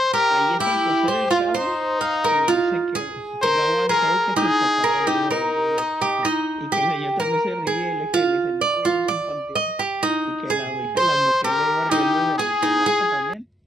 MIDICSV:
0, 0, Header, 1, 3, 480
1, 0, Start_track
1, 0, Key_signature, -4, "major"
1, 0, Tempo, 471328
1, 1331, Time_signature, 4, 2, 24, 8
1, 13580, End_track
2, 0, Start_track
2, 0, Title_t, "Cuban tres"
2, 0, Program_c, 0, 25
2, 0, Note_on_c, 0, 72, 72
2, 120, Note_off_c, 0, 72, 0
2, 137, Note_on_c, 0, 67, 70
2, 600, Note_off_c, 0, 67, 0
2, 615, Note_on_c, 0, 64, 87
2, 1078, Note_off_c, 0, 64, 0
2, 1100, Note_on_c, 0, 72, 74
2, 1328, Note_off_c, 0, 72, 0
2, 1330, Note_on_c, 0, 65, 78
2, 1562, Note_off_c, 0, 65, 0
2, 1573, Note_on_c, 0, 72, 74
2, 2036, Note_off_c, 0, 72, 0
2, 2046, Note_on_c, 0, 77, 67
2, 2279, Note_off_c, 0, 77, 0
2, 2285, Note_on_c, 0, 70, 70
2, 2519, Note_off_c, 0, 70, 0
2, 2526, Note_on_c, 0, 65, 89
2, 2991, Note_off_c, 0, 65, 0
2, 3006, Note_on_c, 0, 68, 75
2, 3471, Note_off_c, 0, 68, 0
2, 3491, Note_on_c, 0, 70, 71
2, 3954, Note_off_c, 0, 70, 0
2, 3965, Note_on_c, 0, 68, 72
2, 4430, Note_off_c, 0, 68, 0
2, 4444, Note_on_c, 0, 63, 84
2, 4910, Note_off_c, 0, 63, 0
2, 4926, Note_on_c, 0, 70, 73
2, 5158, Note_off_c, 0, 70, 0
2, 5163, Note_on_c, 0, 63, 75
2, 5396, Note_off_c, 0, 63, 0
2, 5404, Note_on_c, 0, 70, 71
2, 5869, Note_off_c, 0, 70, 0
2, 5886, Note_on_c, 0, 75, 69
2, 6118, Note_off_c, 0, 75, 0
2, 6125, Note_on_c, 0, 67, 68
2, 6358, Note_off_c, 0, 67, 0
2, 6364, Note_on_c, 0, 63, 82
2, 6830, Note_off_c, 0, 63, 0
2, 6844, Note_on_c, 0, 67, 77
2, 7310, Note_off_c, 0, 67, 0
2, 7329, Note_on_c, 0, 70, 72
2, 7793, Note_off_c, 0, 70, 0
2, 7810, Note_on_c, 0, 68, 68
2, 8274, Note_off_c, 0, 68, 0
2, 8287, Note_on_c, 0, 65, 89
2, 8753, Note_off_c, 0, 65, 0
2, 8772, Note_on_c, 0, 74, 73
2, 9003, Note_off_c, 0, 74, 0
2, 9013, Note_on_c, 0, 65, 74
2, 9244, Note_off_c, 0, 65, 0
2, 9251, Note_on_c, 0, 74, 73
2, 9715, Note_off_c, 0, 74, 0
2, 9731, Note_on_c, 0, 75, 70
2, 9963, Note_off_c, 0, 75, 0
2, 9973, Note_on_c, 0, 67, 68
2, 10204, Note_off_c, 0, 67, 0
2, 10213, Note_on_c, 0, 63, 92
2, 10677, Note_off_c, 0, 63, 0
2, 10693, Note_on_c, 0, 68, 80
2, 11158, Note_off_c, 0, 68, 0
2, 11171, Note_on_c, 0, 72, 74
2, 11637, Note_off_c, 0, 72, 0
2, 11654, Note_on_c, 0, 67, 71
2, 12119, Note_off_c, 0, 67, 0
2, 12135, Note_on_c, 0, 63, 83
2, 12600, Note_off_c, 0, 63, 0
2, 12621, Note_on_c, 0, 68, 78
2, 12850, Note_off_c, 0, 68, 0
2, 12858, Note_on_c, 0, 63, 73
2, 13089, Note_off_c, 0, 63, 0
2, 13098, Note_on_c, 0, 68, 72
2, 13562, Note_off_c, 0, 68, 0
2, 13580, End_track
3, 0, Start_track
3, 0, Title_t, "Muted trumpet"
3, 0, Program_c, 1, 59
3, 0, Note_on_c, 1, 72, 106
3, 104, Note_off_c, 1, 72, 0
3, 136, Note_on_c, 1, 70, 104
3, 580, Note_off_c, 1, 70, 0
3, 613, Note_on_c, 1, 67, 92
3, 1290, Note_off_c, 1, 67, 0
3, 1330, Note_on_c, 1, 65, 83
3, 1405, Note_off_c, 1, 65, 0
3, 1500, Note_on_c, 1, 65, 52
3, 1581, Note_on_c, 1, 63, 86
3, 1596, Note_off_c, 1, 65, 0
3, 3012, Note_off_c, 1, 63, 0
3, 3484, Note_on_c, 1, 72, 103
3, 3930, Note_off_c, 1, 72, 0
3, 3965, Note_on_c, 1, 70, 101
3, 4411, Note_off_c, 1, 70, 0
3, 4447, Note_on_c, 1, 68, 104
3, 5162, Note_on_c, 1, 67, 93
3, 5177, Note_off_c, 1, 68, 0
3, 5403, Note_off_c, 1, 67, 0
3, 5410, Note_on_c, 1, 63, 84
3, 6807, Note_off_c, 1, 63, 0
3, 11176, Note_on_c, 1, 72, 108
3, 11620, Note_off_c, 1, 72, 0
3, 11651, Note_on_c, 1, 70, 100
3, 12121, Note_on_c, 1, 67, 93
3, 12136, Note_off_c, 1, 70, 0
3, 12599, Note_off_c, 1, 67, 0
3, 12605, Note_on_c, 1, 68, 100
3, 13580, Note_off_c, 1, 68, 0
3, 13580, End_track
0, 0, End_of_file